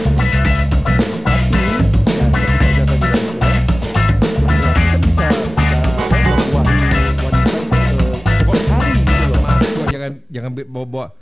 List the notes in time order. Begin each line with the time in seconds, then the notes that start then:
0.05 C#2, muted clean electric guitar stroke, closed hi-hat
0.16 B1 F4 B4 E5, closed hi-hat, low conga
0.32 C2 F4 B4 E5, closed hi-hat
0.45 C#2 F4 B4 E5, kick, closed hi-hat, muted conga
0.59 closed hi-hat
0.71 muted clean electric guitar stroke, kick, closed hi-hat, muted conga
0.85 B1 F4 B4 E5, closed hi-hat, high conga
0.99 snare, muted conga
1.13 muted clean electric guitar stroke, closed hi-hat, high conga
1.25 B1 F4 B4 E5, open hi-hat, low conga
1.40 muted clean electric guitar stroke, closed hi-hat
1.53 F4 B4 E5, kick, closed hi-hat, muted conga, high conga, low conga
1.67 muted fingered electric bass stroke, snare, closed hi-hat
1.79 G#1, muted clean electric guitar stroke, kick, closed hi-hat, muted conga, high conga
1.93 muted clean electric guitar stroke, kick, closed hi-hat
2.06 muted clean electric guitar stroke, snare, muted conga, high conga
2.20 C#2, muted clean electric guitar stroke, closed hi-hat
2.33 B1 F4 B4 E5, closed hi-hat, muted conga, low conga
2.47 C2 F4 B4 E5, closed hi-hat
2.60 C#2 F4 B4 E5, kick, closed hi-hat, muted conga
2.75 closed hi-hat
2.87 muted clean electric guitar stroke, closed hi-hat
3.01 B1 F4 B4 E5, closed hi-hat, high conga
3.14 snare, muted conga
3.28 muted clean electric guitar stroke, closed hi-hat, high conga
3.41 B1 F4 B4 E5, open hi-hat, muted conga, low conga
3.55 muted clean electric guitar stroke, closed hi-hat
3.68 muted clean electric guitar stroke, kick, closed hi-hat, muted conga, high conga, low conga
3.82 muted clean electric guitar stroke, muted fingered electric bass stroke, snare, closed hi-hat
3.94 G#1 F4 B4 E5, closed hi-hat, muted conga, high conga
4.08 muted clean electric guitar stroke, kick, closed hi-hat
4.22 muted clean electric guitar stroke, snare, muted conga, high conga
4.36 C#2, muted clean electric guitar stroke, closed hi-hat
4.48 D2 F4 B4 E5, closed hi-hat, muted conga, low conga
4.62 D#2 F4 B4 E5, closed hi-hat
4.75 E2 F#4 G#4 D5, kick, closed hi-hat
4.89 closed hi-hat
5.03 muted clean electric guitar stroke, kick, closed hi-hat, muted conga
5.17 D2 F#4 G#4 D5, closed hi-hat, high conga
5.30 snare
5.45 muted clean electric guitar stroke, closed hi-hat, high conga
5.57 D2 F#4 G#4 D5, open hi-hat, low conga
5.71 muted clean electric guitar stroke, closed hi-hat
5.84 muted clean electric guitar stroke, kick, closed hi-hat, muted conga, high conga, low conga
5.98 G#3 F#4 B4, muted clean electric guitar stroke, muted fingered electric bass stroke, snare, closed hi-hat
6.10 B1 F#4 G#4 D5, kick, closed hi-hat, muted conga, high conga
6.25 G#3 F#4 B4, muted clean electric guitar stroke, kick, closed hi-hat
6.38 muted clean electric guitar stroke, snare, muted conga, high conga
6.52 D2, muted clean electric guitar stroke, closed hi-hat
6.64 B1 F#4 G#4 D5, closed hi-hat, muted conga, low conga
6.78 C2 F#4 G#4 D5, closed hi-hat
6.91 C#2 F4 B4 E5, kick, closed hi-hat, muted conga
7.05 closed hi-hat
7.18 muted clean electric guitar stroke, closed hi-hat, muted conga
7.32 B1 F4 B4 E5, closed hi-hat, high conga
7.46 snare
7.59 muted clean electric guitar stroke, closed hi-hat, high conga
7.71 B1 F4 B4 E5, open hi-hat, muted conga, low conga
7.86 muted clean electric guitar stroke, closed hi-hat
7.98 muted clean electric guitar stroke, kick, closed hi-hat, high conga, low conga
8.13 muted clean electric guitar stroke, muted fingered electric bass stroke, closed hi-hat
8.26 G#1 F4 B4 E5, closed hi-hat, muted conga, high conga
8.40 muted clean electric guitar stroke, kick, closed hi-hat
8.52 muted clean electric guitar stroke, snare, high conga
8.67 C#2, closed hi-hat
8.79 B1 F4 B4 E5, closed hi-hat, muted conga, low conga
8.94 C2, muted clean electric guitar stroke, closed hi-hat
9.07 C#2 F4 B4 E5, kick, closed hi-hat
9.22 closed hi-hat
9.34 muted clean electric guitar stroke, kick, closed hi-hat
9.48 B1 F4 B4 E5, closed hi-hat, high conga
9.60 snare, muted conga
9.74 muted clean electric guitar stroke, closed hi-hat, high conga
9.86 B1 F4 B4, open hi-hat, muted conga, low conga